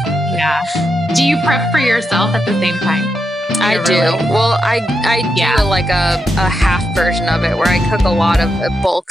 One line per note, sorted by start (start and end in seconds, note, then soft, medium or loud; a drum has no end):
0.05 0.68 G2 medium
0.05 0.68 D3 medium
0.05 1.05 F5 loud
0.75 1.06 G2 medium
0.75 1.06 E3 medium
1.09 1.41 G2 medium
1.09 1.41 E3 medium
1.09 1.74 F5 loud
1.44 2.06 A#2 medium
1.44 2.06 F3 medium
1.77 2.49 D5 medium
2.12 2.44 A#2 medium
2.12 2.44 G3 medium
2.46 2.79 A#2 medium
2.46 2.79 G3 medium
2.46 3.12 C5 medium
2.82 3.44 C3 medium
2.82 3.45 G3 medium
3.15 3.49 D5 medium
3.50 3.82 C3 medium
3.50 3.82 A3 medium
3.50 3.85 D5 medium
3.85 4.17 C3 medium
3.85 4.17 A3 medium
3.85 4.19 E5 medium
4.19 4.82 D2 medium
4.19 4.83 A2 medium
4.19 4.65 F5 medium
4.65 4.85 E5 medium
4.88 5.20 D2 medium
4.88 5.21 B2 medium
4.88 5.57 A5 loud
5.24 5.55 D2 medium
5.24 5.55 B2 medium
5.57 5.80 G1 medium
5.57 6.20 G2 medium
5.57 6.21 D3 medium
5.57 6.23 G5 medium
5.57 kick loud
5.57 closed hi-hat medium
5.91 6.13 G1 medium
6.10 snare soft
6.26 6.48 G1 medium
6.26 6.59 G2 medium
6.26 6.59 E3 medium
6.26 snare loud
6.26 closed hi-hat medium
6.61 6.83 A1 medium
6.61 6.93 G2 medium
6.61 6.93 E3 medium
6.61 6.95 G5 medium
6.61 kick medium
6.61 snare soft
6.95 7.17 A#1 medium
6.95 7.59 A#2 medium
6.95 7.59 F3 medium
6.95 7.32 F5 medium
6.95 closed hi-hat medium
7.30 7.52 A#1 medium
7.30 7.64 D5 medium
7.65 7.87 G1 medium
7.65 7.97 A#2 medium
7.65 7.97 G3 medium
7.65 8.31 A5 medium
7.65 snare loud
7.65 closed hi-hat medium
8.00 8.36 G2 medium
8.00 8.31 A#2 medium
8.00 8.32 G3 medium
8.00 kick medium
8.34 8.56 C2 medium
8.34 8.86 C3 medium
8.34 8.86 G3 medium
8.34 8.86 G5 medium
8.34 kick loud
8.34 closed hi-hat medium
8.69 8.86 C2 medium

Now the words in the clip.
Yeah. Do you prep for yourself at the same time? I do. Like, well, I I do yeah. like a, a half version of it where I cook a lot of uh, bulk